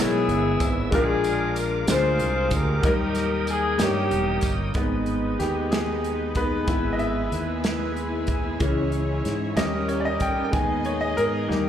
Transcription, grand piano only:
0.00 0.94 G#2 medium
0.00 0.91 G#3 medium
0.00 0.94 B3 medium
0.00 0.95 E4 medium
0.00 0.95 G#4 medium
0.00 0.61 C#5 medium
0.91 1.84 A#2 medium
0.91 1.55 G#3 medium
0.91 1.56 D4 medium
0.91 1.56 F4 medium
0.91 1.57 A#4 medium
1.87 2.51 G#3 medium
1.87 2.52 D4 medium
1.87 2.52 F4 medium
1.87 2.52 C5 medium
2.82 3.76 D#3 medium
2.82 2.89 F#3 medium
2.82 3.47 A#3 medium
2.82 3.48 D#4 medium
2.82 3.48 A#4 medium
2.88 3.49 G3 medium
3.77 4.42 G3 medium
3.77 4.43 A#3 medium
3.77 4.43 D#4 medium
3.77 4.44 C#5 medium
4.75 5.18 D#3 soft
4.75 5.18 G#3 soft
4.75 5.18 B3 soft
5.39 5.73 G4 medium
5.71 6.38 G#4 medium
6.36 6.65 D#3 soft
6.36 6.65 G#3 soft
6.36 6.65 B3 soft
6.36 6.95 B4 medium
6.68 8.57 G#3 soft
6.68 8.57 B3 medium
6.68 8.56 E4 soft
6.93 7.00 D#5 medium
6.99 8.56 E5 medium
8.60 9.03 E3 soft
8.60 9.03 G#3 soft
8.60 9.03 C#4 medium
9.57 10.49 G3 medium
9.57 10.49 A#3 soft
9.57 10.49 C#4 medium
9.57 9.90 D#5 medium
9.88 10.01 C#5 medium
10.00 10.05 D5 medium
10.05 10.22 D#5 medium
10.22 10.43 G5 medium
10.44 10.52 G5 medium
10.51 11.44 G#3 soft
10.51 11.45 B3 soft
10.51 11.45 D#4 medium
10.51 10.86 G#5 medium
10.86 11.00 C#5 medium
11.01 11.18 D#5 medium
11.17 11.69 A#4 medium
11.48 11.69 G3 medium
11.48 11.69 A#3 soft
11.48 11.69 D#4 medium

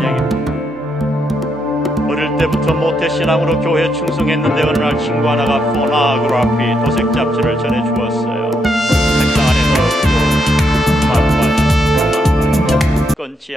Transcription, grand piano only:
0.00 4.43 D3 medium
0.00 4.44 C4 medium
0.00 4.45 E4 medium
0.05 4.45 F4 medium
0.05 4.46 A4 medium
4.44 8.87 A#2 medium
4.44 8.87 C4 medium
4.44 8.89 D4 medium
4.49 8.90 F4 medium
4.49 8.91 A4 medium
8.89 9.70 C4 medium
8.89 9.72 D4 medium
8.93 9.73 F4 medium
8.93 9.74 A4 medium
9.72 11.10 C4 medium
9.72 11.11 E4 medium
9.76 11.12 F4 medium
9.76 11.13 C5 medium
11.11 11.93 C4 medium
11.11 11.94 E4 medium
11.15 11.95 F4 medium
11.15 11.96 D5 medium
11.94 12.64 C4 medium
11.94 12.65 E4 medium
11.99 12.66 F4 medium
11.99 12.67 A4 loud
12.65 13.14 C4 medium
12.65 13.14 E4 medium
12.70 13.14 F4 medium
12.70 13.14 C5 medium

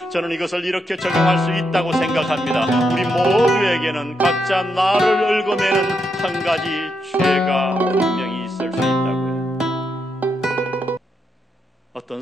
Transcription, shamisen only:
0.00 0.74 F#4 medium
1.16 1.69 E4 medium
1.75 1.92 E4 medium
1.94 2.46 C4 medium
2.50 2.67 C4 medium
2.68 3.21 B3 medium
3.25 3.42 G4 medium
3.45 3.69 G4 medium
3.69 4.16 B4 medium
4.20 4.91 G4 medium
4.94 5.47 F#4 medium
5.52 5.69 B4 medium
5.71 6.80 G4 medium
7.14 7.21 G4 medium
7.21 7.71 F#4 medium
7.72 7.76 B5 soft
7.76 7.90 F#4 medium
7.76 7.81 G5 soft
7.81 7.86 E5 soft
7.81 7.94 F#5 soft
7.86 7.93 B4 soft
7.86 7.96 C5 soft
7.93 8.10 F#4 soft
7.93 7.99 G4 soft
8.00 8.55 E4 medium
8.60 8.71 E4 medium
8.73 8.79 E4 soft
8.80 9.56 C4 medium
9.60 10.17 E4 medium
10.22 10.40 G4 medium
10.44 10.49 B4 medium
10.51 10.57 B4 soft
10.58 10.64 B4 medium
10.66 10.72 B4 soft
10.73 10.79 B4 soft
10.82 10.87 B4 soft
10.88 10.94 B4 medium

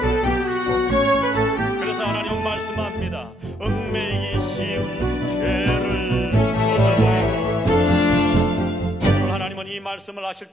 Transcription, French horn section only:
0.02 0.10 B3 medium
0.02 0.09 D4 medium
0.66 0.74 B3 medium
0.66 0.74 D4 medium
1.33 1.42 C#4 medium
1.33 1.42 E4 medium
2.04 2.12 C#4 medium
2.04 2.13 E4 soft
2.73 2.82 C4 soft
2.73 2.82 F4 soft
3.43 3.51 C4 soft
3.43 3.51 F4 soft
3.65 3.86 B3 medium
3.87 4.10 A3 medium
4.08 4.32 G3 medium
4.33 4.55 F#3 medium
4.55 5.00 E3 medium
5.00 6.08 D4 medium
6.33 6.53 C#4 loud
6.53 6.76 A3 loud
6.76 6.98 G3 loud
6.99 7.20 F#3 loud
7.20 7.66 E3 loud
7.66 8.80 D4 loud
9.02 9.21 G4 loud

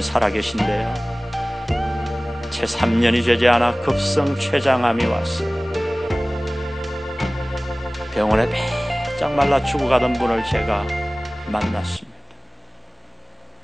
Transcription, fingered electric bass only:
0.00 0.56 D2 medium
0.59 1.66 A#1 loud
1.70 2.77 D2 medium
2.80 3.87 F2 loud
3.90 4.97 G2 medium
5.00 6.07 E2 loud
6.11 7.18 D2 medium
7.21 8.28 C2 loud
8.31 9.38 A#1 loud
9.41 10.48 C2 loud
10.51 11.59 D2 medium
11.62 11.97 F2 loud

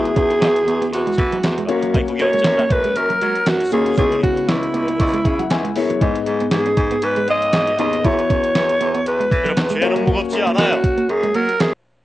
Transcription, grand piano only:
0.00 0.63 E3 medium
0.00 0.87 B3 medium
0.00 0.87 E4 medium
0.00 0.87 F#4 medium
0.00 0.88 E5 medium
1.68 2.65 A#3 medium
1.68 2.65 C#4 medium
1.68 2.65 F#4 medium
1.68 2.65 C#5 medium
3.72 3.96 A#3 medium
3.72 3.96 C#4 medium
3.72 3.96 F#4 medium
3.72 3.97 C#5 medium
3.97 4.70 C#3 medium
3.97 4.94 B3 medium
3.97 4.94 E4 medium
3.97 4.94 G#4 medium
3.97 4.94 C#5 medium
5.25 5.38 E5 medium
5.39 5.49 F#5 medium
5.51 5.98 G#5 medium
5.76 5.99 B3 medium
5.76 6.00 E4 medium
5.76 6.00 G#4 medium
5.76 6.00 C#5 medium
6.01 6.74 G#2 medium
6.01 6.97 B3 medium
6.01 6.98 D#4 medium
6.01 6.98 G#4 medium
6.01 6.98 D#5 medium
7.79 8.02 B3 medium
7.79 8.03 D#4 medium
7.79 8.03 G#4 medium
7.79 8.03 D#5 medium
8.04 8.77 E3 medium
8.04 9.01 B3 medium
8.04 9.01 E4 medium
8.04 9.01 F#4 medium
8.04 9.01 E5 medium
9.81 10.78 A#3 medium
9.81 10.78 C#4 medium
9.81 10.79 F#4 medium
9.81 10.79 C#5 loud

